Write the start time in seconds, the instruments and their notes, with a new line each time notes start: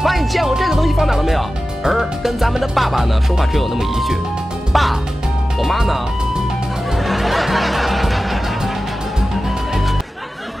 Already playing: nylon-string guitar D3 C4 F#4 A4, flute A5
0.00 cavaquinho C5 D5 F#5, pandeiro, maracas, surdo
0.15 upright bass A1, nylon-string guitar A2, cavaquinho D4 C5 D5 F#5, pandeiro, maracas, surdo
0.30 nylon-string guitar C4 F#4 A4, pandeiro, tamborim, maracas
0.42 cavaquinho D4 C5 D5 F#5, flute C6, pandeiro, maracas
0.56 cavaquinho C5 D5 F#5, pandeiro, tamborim, maracas, surdo
0.71 upright bass G1, nylon-string guitar G2 F3 B3 D4, cavaquinho F4 G4 B4 D5, flute B5, pandeiro, tamborim, maracas, surdo
0.86 cavaquinho G4 B4 D5, pandeiro, maracas
0.99 nylon-string guitar F3 B3 D4, flute G5, muted cavaquinho stroke, pandeiro, tamborim, surdo
1.13 cavaquinho G4 B4 D5, pandeiro, tamborim, maracas, surdo
1.28 upright bass D2, nylon-string guitar D3, pandeiro, maracas, surdo
1.43 nylon-string guitar F3 B3 D4, cavaquinho G4 B4 D5, pandeiro, maracas
1.55 upright bass D2, cavaquinho F4 G4 B4 D5, flute F5, pandeiro, tamborim
1.69 upright bass G2, cavaquinho G4 B4 D5, pandeiro, maracas
1.84 upright bass D2, nylon-string guitar G2 F3 B3 D4, cavaquinho F4 G4 B4 D5, pandeiro, maracas, surdo
1.99 cavaquinho G4 B4 D5, pandeiro, tamborim, maracas
2.12 upright bass F1, nylon-string guitar F3 B3 D4, muted cavaquinho stroke, pandeiro, tamborim, maracas
2.25 cavaquinho G4 B4 D5, pandeiro, maracas, surdo
2.40 upright bass G1, nylon-string guitar D3, cavaquinho F4 G4 B4 D5, pandeiro, maracas, surdo
2.55 nylon-string guitar F3 B3 D4, pandeiro, tamborim, maracas
2.68 upright bass B1, cavaquinho F4 G4 B4 D5, pandeiro, maracas, surdo
2.81 cavaquinho G4 B4 D5, pandeiro, tamborim, maracas, surdo
2.96 upright bass C2, nylon-string guitar C3 A#3 D#4 G4, cavaquinho D#4 A#4 C5 D#5, flute G5, pandeiro, tamborim, maracas, surdo
3.12 cavaquinho A#4 C5 D#5, pandeiro, maracas
3.25 flute A#5, muted cavaquinho stroke, pandeiro, tamborim, maracas, surdo
3.37 nylon-string guitar A#3 D#4 G4, cavaquinho A#4 C5 D#5, pandeiro, tamborim, maracas, surdo
3.53 nylon-string guitar G2, upright bass G2, pandeiro, maracas, surdo
3.68 nylon-string guitar A#3 D#4 G4, cavaquinho A#4 C5 D#5, pandeiro, maracas
3.80 upright bass G2, cavaquinho D#4 A#4 C5 D#5, flute C6, pandeiro, tamborim, maracas
3.94 upright bass C2, cavaquinho A#4 C5 D#5, pandeiro, maracas
4.09 upright bass F2, nylon-string guitar F3 C4 D#4 G#4, cavaquinho F4 G#4 C5 D#5, pandeiro, maracas, surdo
4.24 cavaquinho G#4 C5 D#5, flute G#5, pandeiro, tamborim, maracas
4.37 muted cavaquinho stroke, pandeiro, tamborim, maracas
4.50 nylon-string guitar C4 D#4 G#4, cavaquinho G#4 C5 D#5, flute G5, pandeiro, maracas, surdo
4.66 upright bass D2, nylon-string guitar C3, cavaquinho F4 G#4 C5 D#5, pandeiro, maracas, surdo
4.81 nylon-string guitar C4 D#4 G#4, pandeiro, tamborim, maracas
4.94 cavaquinho F4 G#4 C5 D#5, pandeiro, maracas, surdo
5.07 cavaquinho G#4 C5 D#5, pandeiro, tamborim, maracas, surdo
5.22 upright bass C2, nylon-string guitar C3 A#3 D#4 G4, cavaquinho D#4 A#4 C5 D#5, flute G5, pandeiro, tamborim, maracas, surdo
5.37 cavaquinho A#4 C5 D#5, pandeiro, maracas
5.49 nylon-string guitar A#3 D#4 G4, flute A#5, muted cavaquinho stroke, pandeiro, tamborim, maracas, surdo
5.62 nylon-string guitar A#3 D#4 G4, cavaquinho A#4 C5 D#5, pandeiro, tamborim, maracas, surdo
5.79 nylon-string guitar G2, upright bass G2, pandeiro, maracas, surdo
5.93 cavaquinho A#4 C5 D#5, pandeiro, maracas
6.05 upright bass G2, nylon-string guitar A#3 D#4 G4, cavaquinho D#4 A#4 C5 D#5, flute B5, pandeiro, tamborim
6.18 upright bass A#1, cavaquinho A#4 C5 D#5, pandeiro, maracas
6.35 upright bass B1, nylon-string guitar B2 G3 D4 F4, cavaquinho D4 G4 B4 F5, pandeiro, maracas, surdo
6.49 cavaquinho G4 B4 F5, flute G5, pandeiro, tamborim, maracas
6.62 nylon-string guitar G3 D4 F4, muted cavaquinho stroke, pandeiro, tamborim, maracas
6.75 cavaquinho G4 B4 F5, flute F5, pandeiro, maracas, surdo
6.91 upright bass G2, nylon-string guitar B2, cavaquinho D4 G4 B4 F5, pandeiro, maracas, surdo
7.05 nylon-string guitar G3 D4 F4, pandeiro, tamborim, maracas
7.18 cavaquinho D4 G4 B4 F5, pandeiro, maracas, surdo
7.31 cavaquinho G4 B4 F5, pandeiro, tamborim, maracas, surdo
7.47 upright bass C2, nylon-string guitar C3 G3 A#3 D#4, cavaquinho D#4 A#4 C5 D#5, flute D#5, pandeiro, tamborim, maracas, surdo
7.62 cavaquinho A#4 C5 D#5, pandeiro, maracas
7.74 flute G5, muted cavaquinho stroke, pandeiro, tamborim, maracas, surdo
7.87 nylon-string guitar G3 A#3 D#4, cavaquinho A#4 C5 D#5, pandeiro, tamborim, maracas, surdo
8.03 nylon-string guitar G2, upright bass G2, pandeiro, maracas, surdo
8.18 cavaquinho A#4 C5 D#5, pandeiro, maracas
8.30 upright bass G2, nylon-string guitar G3 A#3 D#4, cavaquinho D#4 A#4 C5 D#5, flute G#5, pandeiro, tamborim
8.44 upright bass A1, cavaquinho A#4 C5 D#5, flute A#5, pandeiro, maracas
8.60 upright bass G#1, nylon-string guitar G#2 G3 C4 D#4, cavaquinho G#4 C5 D#5 G5, flute G5, pandeiro, maracas, surdo
8.75 cavaquinho C5 D#5 G5, flute G#5, pandeiro, tamborim, maracas
8.87 nylon-string guitar G3 C4 D#4, muted cavaquinho stroke, pandeiro, tamborim
9.00 cavaquinho C5 D#5 G5, flute G#5, pandeiro, maracas, surdo
9.16 upright bass G#1, nylon-string guitar D#3 G3 C4 D#4, cavaquinho G#4 C5 D#5 G5, pandeiro, maracas, surdo
9.31 nylon-string guitar G3 C4 D#4, flute A#5, pandeiro, tamborim, maracas
9.43 cavaquinho G#4 C5 D#5 G5, flute B5, pandeiro, surdo
9.57 cavaquinho C5 D#5 G5, pandeiro, tamborim, maracas, surdo
9.72 upright bass G1, nylon-string guitar G2 F3 B3 D4, cavaquinho F4 G4 B4 D5, pandeiro, tamborim, maracas, surdo
9.87 cavaquinho G4 B4 D5, pandeiro, maracas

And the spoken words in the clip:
妈，你见我这个东西放哪了没有？”而跟咱们的爸爸呢说话只有那么一句：“爸，我妈呢？”